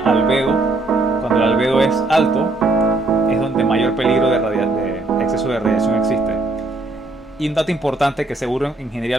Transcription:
\new Staff \with { instrumentName = "Grand piano" } { \time 6/8 \key a \major \tempo 4. = 40 <a b dis'>8 <a b dis'>8 <a b dis'>8 <a b dis'>8 <a b dis'>8 <a b dis'>8 | <e a cis' e'>8 <e a cis' e'>8 <e a cis' e'>8 <gis b e'>8 <gis b e'>8 <gis b e'>8 | <a cis' e'>2. | }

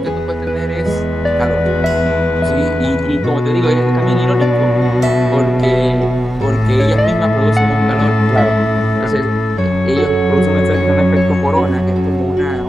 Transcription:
<<
  \new Staff \with { instrumentName = "Clean electric guitar" } { \time 4/4 \key e \mixolydian \tempo 4 = 76 r8 b'4 d''8. e''8. e''8. r16 | r8 b'4 d''8. e''8. e''8. r16 | r8 cis''16 e''8. fis''4 e''4 r8 | r8 a'4 cis''8 cis''4. r8 | }
  \new Staff \with { instrumentName = "Clarinet" } { \time 4/4 \key e \mixolydian b'1 | fis'2.~ fis'8 r8 | a'1 | cis''2.~ cis''8 r8 | }
  \new Staff \with { instrumentName = "Steel-string acoustic guitar" } { \time 4/4 \key e \mixolydian << { <b gis'>8 e'4 b8 fis'16 gis'16 e'4. | a'8 fis'4 d'8 fis'16 a'16 fis'8 a'8 fis'8 | a'8 e'4 cis'8 a'8 e'4. | a'8 fis'4 cis'8 a'8 fis'8 a'8 fis'8 | } \\ { e4 gis2 d8 cis8 | b,4 fis2. | a,2. a,8 r8 | fis,4 fis2. | } >> }
  \new Staff \with { instrumentName = "Cello" } { \clef bass \time 4/4 \key e \mixolydian e,1 | b,1 | a,1 | fis,1 | }
>>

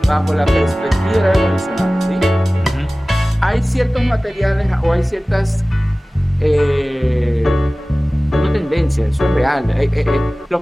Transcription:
<<
  \new Staff \with { instrumentName = "Clean electric guitar" } { \time 4/4 \key b \minor \tempo 4 = 69 r8 <e' a' cis''>8 r8 <e' a' cis''>8 r8 <e' a' cis''>8 r8 <e' a' cis''>8 | r8 <fis' a' d''>8 r2. | r1 | }
  \new Staff \with { instrumentName = "Upright piano" } { \time 4/4 \key b \minor r8 <e' fis' a' cis''>16 r8. <e' fis' a' cis''>16 r8. <e' fis' a' cis''>16 r8. <e' fis' a' cis''>16 <a' cis''>16 | r8 <d' fis' a' b'>16 r8. <d' fis' a' b'>16 r8. <d' fis' a' b'>16 r8. <d' fis' a' b'>16 <a' b'>16 | r8 <d' fis' a' cis''>16 r8. <d' fis' a' cis''>16 r8. <d' fis' a' cis''>16 r8. <d' fis' a' cis''>16 <a' cis''>16 | }
  \new Staff \with { instrumentName = "Trombone section" } { \clef bass \time 4/4 \key b \minor <a, fis cis'>2.~ <a, fis cis'>8 r8 | r1 | r1 | }
  \new Staff \with { instrumentName = "Fingered electric bass" } { \clef bass \time 4/4 \key b \minor fis,8 e,16 r16 fis,16 fis,16 fis,16 r16 fis8 fis,8 cis,8 a,,8 | b,,8 a,,16 r16 b,,16 b,,16 b,,16 r16 a,,8 gis,,16 r16 fis,,8. r16 | d,8 cis,16 r16 d,16 d,16 d,16 r16 cis,8 b,,16 r16 a,,8. r16 | }
  \new DrumStaff \with { instrumentName = "Drums" } \drummode { \time 4/4 <hh bd>16 hh16 <hh bd>16 hh16 <hh bd ss>16 hh16 <hh bd>16 hh16 hh16 hh16 hh16 hh16 <hh ss>16 hh16 hho16 hh16 | r4 r4 r4 r4 | r4 r4 r4 r4 | }
>>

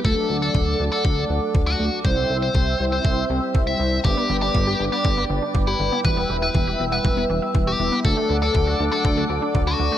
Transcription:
<<
  \new Staff \with { instrumentName = "Analog synth pad" } { \time 4/4 \key d \mixolydian \tempo 4 = 120 << { <d'' d'''>1 | <e'' e'''>1 | <d'' d'''>1 | <e'' e'''>1 |
<d'' d'''>1 | } \\ { <a' fis''>1 | <c'' g''>1 | <b' g''>1~ | <b' g''>1 |
<a' fis''>1 | } >> }
  \new Staff \with { instrumentName = "Lead electric guitar" } { \time 4/4 \key d \mixolydian a'8 r16 a'8. r16 a'8 r4 fis'8 r16 | c''8 r16 c''8. r16 c''8 r4 e''8 r16 | g'8 r16 g'8. r16 g'8 r4 e'8 r16 | b'8 r16 b'8. r16 b'8 r4 g'8 r16 |
a'8 r16 a'8. r16 a'8 r4 fis'8 r16 | }
  \new Staff \with { instrumentName = "Analog polysynth" } { \time 4/4 \key d \mixolydian <fis a d' a'>4. <fis a d' a'>2~ <fis a d' a'>8 | <g c' e' c''>4. <g c' e' c''>4 <g c' e' e''>8. <g c' e' c''>8. | <g b d' b'>4. <g b d' b'>2~ <g b d' b'>8 | <g b e'>4. <g b e' b'>2 <g b e' b'>8 |
<fis a d' a'>4. <fis a d' a'>2~ <fis a d' a'>8 | }
  \new Staff \with { instrumentName = "Synth arpeggio sound" } { \clef bass \time 4/4 \key d \mixolydian r1 | r1 | d16 b16 d16 d'16 d16 g'16 d16 b16 d16 b16 d16 d'16 d16 g'16 d16 b16 | e16 b16 e16 e'16 e16 g'16 e16 b16 e16 b16 e16 e'16 e16 g'16 e16 b16 |
d16 a16 d16 d'16 d16 fis'16 d16 a16 d16 a16 d16 d'16 d16 fis'16 d16 a16 | }
  \new Staff \with { instrumentName = "Analog synth bass" } { \clef bass \time 4/4 \key d \mixolydian d,8 d,8 d,8 d,8 d,8 d,8 d,8 d,8 | c,8 c,8 c,8 c,8 c,8 c,8 c,8 c,8 | g,,8 g,,8 g,,8 g,,8 g,,8 g,,8 g,,8 g,,8 | e,,8 e,,8 e,,8 e,,8 e,,8 e,,8 e,,8 e,,8 |
d,8 d,8 d,8 d,8 d,8 d,8 d,8 d,8 | }
  \new DrumStaff \with { instrumentName = "Drums" } \drummode { \time 4/4 bd4 bd4 bd4 bd4 | bd4 bd4 bd4 bd4 | bd4 bd4 bd4 bd4 | bd4 bd4 bd4 bd4 |
bd4 bd4 bd4 bd4 | }
>>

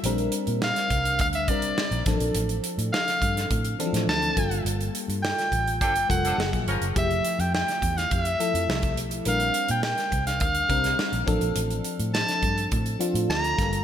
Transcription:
<<
  \new Staff \with { instrumentName = "Soprano saxophone" } { \time 4/4 \key d \minor \tempo 4 = 104 r4 f''4 f''16 e''16 d''4 r8 | r4 f''4 r4 a''4 | r4 g''4 g''8 ges''4 r8 | e''8. g''16 g''8. f''16 e''4. r8 |
f''8. g''16 g''8. f''16 f''4. r8 | r4 a''4 r4 bes''4 | }
  \new Staff \with { instrumentName = "Horn section" } { \time 4/4 \key d \minor r1 | r1 | r2 <f d' a'>16 r8 <f d' a'>16 r8 <f des' bes'>8 | r1 |
r1 | r1 | }
  \new Staff \with { instrumentName = "FM electric piano" } { \time 4/4 \key d \minor <g c' d' bes'>4. r4 <g c' d' bes'>4 <f c' d' a'>8~ | <f c' d' a'>4 r4. <e f c' d' a'>4 <g bes f' a'>8~ | <g bes f' a'>4 r4. <g bes f' a'>8 <ges bes f' aes'>4 | <f a e' g'>4. r4 <f a e' a'>4 r8 |
<g c' d' bes'>4. r4 <g c' d' bes'>4 <f c' d' a'>8~ | <f c' d' a'>4 r4. <f c' d' f'>4 <g bes f' a'>8 | }
  \new Staff \with { instrumentName = "Fingered electric bass" } { \clef bass \time 4/4 \key d \minor bes,,8 r16 bes,8 r16 c,8 d,8 c,8 r16 bes,,16 a,,16 bes,,16 | a,,8 r16 a,16 r8 g,8 a,8 r16 a,16 d,8 g,,8 | g,,8 r16 g,8 r16 a,,8 g,,8 f,,8 ges,,16 bes,,16 g,,16 ges,,16 | f,,8 r16 f,8 r16 e,8 f,8 r16 f,16 c,8 b,,8 |
bes,,8 r16 bes,8 r16 c,8 d,8 c,8 r16 bes,,16 a,,16 bes,,16 | a,,8 r16 a,8 r16 g,8 a,8 r16 a,16 d,8 g,,8 | }
  \new DrumStaff \with { instrumentName = "Drums" } \drummode { \time 4/4 hh16 hh16 hh16 hh16 sn16 <hh sn>16 <hh bd>16 hh16 <hh bd>16 hh16 <hh bd>16 hh16 sn16 hh16 <hh bd sn>16 hh16 | hh16 hh16 hh16 hh16 sn16 <hh sn>16 <hh bd>16 <hh sn>16 <hh bd>16 hh16 hh16 <hh sn>16 sn16 hh16 <hh bd>16 hh16 | hh16 hh16 hh16 hh16 sn16 <hh sn>16 <hh bd>16 hh16 <hh bd>16 hh16 <hh bd>16 hh16 sn16 <hh bd>16 hh16 hh16 | <hh bd>16 hh16 hh16 hh16 sn16 <hh sn>16 <hh bd>16 <hh sn>16 <hh bd>16 hh16 hh16 hh16 sn16 <hh bd>16 hh16 hh16 |
hh16 hh16 hh16 hh16 sn16 <hh sn>16 <hh bd>16 <hh sn>16 <hh bd>16 hh16 <hh bd>16 <hh sn>16 sn16 hh16 <hh bd>16 hh16 | hh16 hh16 hh16 hh16 sn16 <hh sn>16 <hh bd>16 hh16 <hh bd>16 hh16 hh16 hh16 sn16 hh16 <hh bd sn>16 hh16 | }
>>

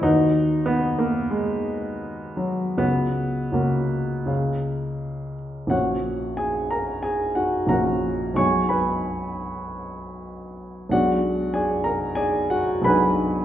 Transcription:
\new Staff \with { instrumentName = "Upright piano" } { \time 4/4 \key fis \major \tempo 4 = 92 << { dis'4 b8 ais8 gis4. fis8 | b4 ais2~ ais8 r8 | <fis' cis'' fis''>4 <gis' gis''>8 <ais' ais''>8 <gis' gis''>8 <fis' fis''>8 <ais' fis'' ais''>4 | <cis'' gis'' cis'''>8 <b' gis'' b''>2.~ <b' gis'' b''>8 |
<fis' d'' fis''>4 <gis' d'' gis''>8 <ais' ais''>8 <gis' d'' gis''>8 <fis' fis''>8 <b' gis'' b''>4 | } \\ { <dis, fis' b' fis''>1 | <cis, fis' cis'' fis''>4 <cis, fis' cis'' fis''>4 <cis, gis' cis'' eis''>2 | <ais,, ais cis'>2. <ais,, ais cis' fis'>4 | <b,, gis b fis'>1 |
<b,, gis b d'>2. <b,, gis b d'>4 | } >> }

